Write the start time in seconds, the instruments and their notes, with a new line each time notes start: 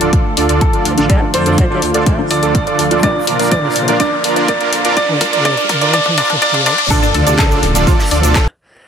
Already playing: analog synth pad D3 F3 A3 F4, grand piano A4, riser
0.01 detuned saw bass D1, supersaw synth D3 D4 F4 A4 D5, closed hi-hat
0.13 supersaw synth D3 D4 F4 A4, synth arpeggio sound F4, kick, closed hi-hat
0.37 detuned saw bass D2, supersaw synth D3 D4 F4 A4 D5, synth arpeggio sound D4, open hi-hat
0.49 detuned saw bass D2, supersaw synth D3 D4 F4 A4 D5, closed hi-hat
0.61 synth arpeggio sound F4, grand piano A4, kick, closed hi-hat
0.73 supersaw synth D3 D4 F4 A4 D5, synth arpeggio sound A4, closed hi-hat
0.85 detuned saw bass D2, synth arpeggio sound D5, open hi-hat
0.98 detuned saw bass A1, supersaw synth D3 D4 F4 A4 D5, synth arpeggio sound D4, closed hi-hat
1.10 supersaw synth D3 D4 F4 A4 D5, synth arpeggio sound F4, kick, closed hi-hat
1.22 synth arpeggio sound D4
1.34 detuned saw bass F2, supersaw synth D3 D4 F4 A4 D5, synth arpeggio sound F4, grand piano C5, open hi-hat
1.46 detuned saw bass F2, supersaw synth D3 D4 F4 A4 D5, synth arpeggio sound A4, closed hi-hat
1.58 kick, closed hi-hat
1.70 supersaw synth D3 D4 F4 A4 D5
1.82 detuned saw bass D2, synth arpeggio sound D5, open hi-hat
1.94 detuned saw bass D2, supersaw synth D3 D4 F4 A4 D5, synth arpeggio sound A4, closed hi-hat
2.06 supersaw synth D3 D4 F4, synth arpeggio sound F4, kick, closed hi-hat
2.19 synth arpeggio sound D4
2.31 detuned saw bass D2, supersaw synth D3 D4 F4 A4 D5, synth arpeggio sound F4, grand piano D5, open hi-hat
2.43 detuned saw bass D2, supersaw synth D3 D4 F4 A4 D5, synth arpeggio sound A4, closed hi-hat
2.55 kick, closed hi-hat
2.67 supersaw synth D3 D4 F4 A4 D5, synth arpeggio sound D5, closed hi-hat
2.79 detuned saw bass D2, synth arpeggio sound A4, open hi-hat
2.91 detuned saw bass D2, supersaw synth A#2 D4 F4 A4 D5, synth arpeggio sound F4, closed hi-hat
3.03 supersaw synth A#2 D4 F4 A#4, analog synth pad A#3, synth arpeggio sound D4, grand piano D5, kick, closed hi-hat
3.15 synth arpeggio sound D4
3.27 detuned saw bass A#1, supersaw synth A#2 D4 F4 A#4 D5, synth arpeggio sound A#4, open hi-hat
3.39 detuned saw bass A#1, supersaw synth A#2 D4 F4 A#4 D5, synth arpeggio sound D5, closed hi-hat
3.52 synth arpeggio sound A#4, grand piano D5, kick, closed hi-hat
3.64 supersaw synth A#2 D4 F4 A#4 D5
3.76 detuned saw bass A#2, open hi-hat
3.88 supersaw synth A#2 D4 F4 A#4 D5, detuned saw bass A#2, closed hi-hat
4.00 synth arpeggio sound D4, supersaw synth D4 F4 A#4 D5, grand piano D5, kick, closed hi-hat
4.12 synth arpeggio sound D4
4.24 detuned saw bass A#1, supersaw synth A#2 D4 F4 A#4 D5, synth arpeggio sound A#4, open hi-hat
4.36 detuned saw bass A#1, supersaw synth A#2 D4 F4 A#4 D5, synth arpeggio sound D5, closed hi-hat
4.48 synth arpeggio sound A#4, grand piano D5, kick, closed hi-hat
4.61 supersaw synth A#2 D4 F4 A#4 D5, closed hi-hat
4.73 detuned saw bass A#1, open hi-hat
4.85 detuned saw bass F2, supersaw synth A#2 D4 F4 A#4 D5, closed hi-hat
4.97 supersaw synth A#2 D4 D5, synth arpeggio sound D4, grand piano D5, kick, closed hi-hat
5.09 synth arpeggio sound D4
5.21 detuned saw bass D2, supersaw synth A#2 D4 F4 A#4 D5, synth arpeggio sound A#4, kick, open hi-hat
5.33 detuned saw bass D2, supersaw synth A#2 D4 F4 A#4 D5, synth arpeggio sound D5, closed hi-hat
5.45 supersaw synth A#2 D4 F4 A#4 D5, synth arpeggio sound D4, grand piano D5, kick, closed hi-hat
5.57 synth arpeggio sound D4, closed hi-hat
5.69 detuned saw bass A#1, supersaw synth A#2 D4 F4 A#4 D5, synth arpeggio sound A#4, kick, open hi-hat
5.81 detuned saw bass A#1, supersaw synth A#2 D4 F4 A#4 D5, synth arpeggio sound D5, closed hi-hat
5.93 synth arpeggio sound D4, supersaw synth F4, grand piano D5, kick, closed hi-hat
6.06 synth arpeggio sound D4, kick
6.18 detuned saw bass A#1, supersaw synth A#2 D4 F4 A#4 D5, synth arpeggio sound D4, grand piano D5, kick, open hi-hat
6.30 detuned saw bass A#1, synth arpeggio sound D4, kick, closed hi-hat
6.42 supersaw synth A#2 D4 F4 A#4 D5, synth arpeggio sound D4, grand piano D5, kick, closed hi-hat
6.54 synth arpeggio sound D4, kick, closed hi-hat
6.66 detuned saw bass A#1, supersaw synth A#2 D4 F4 A#4 D5, synth arpeggio sound D4, grand piano D5, kick, open hi-hat
6.78 detuned saw bass A#1, synth arpeggio sound D4, kick, closed hi-hat
6.90 analog synth pad D3 F3 A3 F4, supersaw synth D3 D4 F4 A4 D5, synth arpeggio sound D4, grand piano A4, kick, closed hi-hat, crash, sub drop, shaker
7.02 synth arpeggio sound D4, closed hi-hat, shaker
7.14 detuned saw bass D2, supersaw synth D3 D4 F4 A4 D5, synth arpeggio sound A4, closed hi-hat, open hi-hat
7.27 detuned saw bass D2, supersaw synth D3 D4 F4 A4 D5, synth arpeggio sound D5, closed hi-hat, shaker
7.39 grand piano A4, synth arpeggio sound A4, kick, snare, clap, closed hi-hat, shaker
7.51 supersaw synth D3 D4 F4 A4 D5, shaker
7.63 detuned saw bass D1, closed hi-hat, open hi-hat
7.75 detuned saw bass D1, supersaw synth D3 D4 F4 A4 D5, closed hi-hat, shaker
7.87 supersaw synth D3 D4 F4 A4 D5, synth arpeggio sound F4, kick, closed hi-hat, shaker
7.99 snare, shaker
8.11 detuned saw bass D2, supersaw synth D3 D4 F4 A4 D5, synth arpeggio sound D4, closed hi-hat, open hi-hat
8.23 detuned saw bass D2, supersaw synth D3 D4 F4 A4 D5, closed hi-hat, shaker
8.35 synth arpeggio sound F4, grand piano A4, kick, snare, clap, closed hi-hat, shaker